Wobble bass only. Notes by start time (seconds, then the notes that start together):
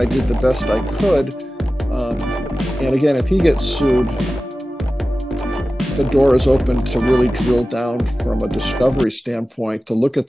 Already playing: G1
0.20 G1
0.60 G#1
1.60 G1
2.11 G1
2.51 G1
3.40 G1
3.80 G#1
4.80 G1
5.31 G1
5.91 G1
6.31 D2
6.60 G1
7.00 G#1
8.00 G1
8.51 G1
8.91 G1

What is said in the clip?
I did the best I could. Um, and again, if he gets sued, the door is open to really drill down from a discovery standpoint to look at